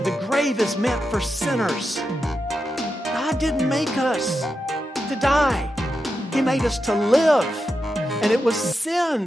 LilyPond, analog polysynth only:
\new Staff \with { instrumentName = "Analog polysynth" } { \time 4/4 \key ees \major \tempo 4 = 110 r8 <d' f' bes'>8 r8 <d' f' aes'>8 r8 <d' f' bes'>8 r8 <d' f' bes'>8 | r8 <ees' g' c''>8 r8 <ees' g' ees''>8 r8 <ees' g' d''>8 r8 <ees' g' c''>8 | r8 <ees' g' c''>8 r8 <ees' g' c''>8 r8 <ees' g' c''>8 r8 <ees' g' c''>8 | r8 <ees' aes' c''>8 r8 <ees' aes' c''>8 r8 <ees' aes' c''>8 r8 <ees' aes' c''>8 | }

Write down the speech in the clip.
the grave is meant for sinners. God didn't make us to die, He made us to live. And it was sin.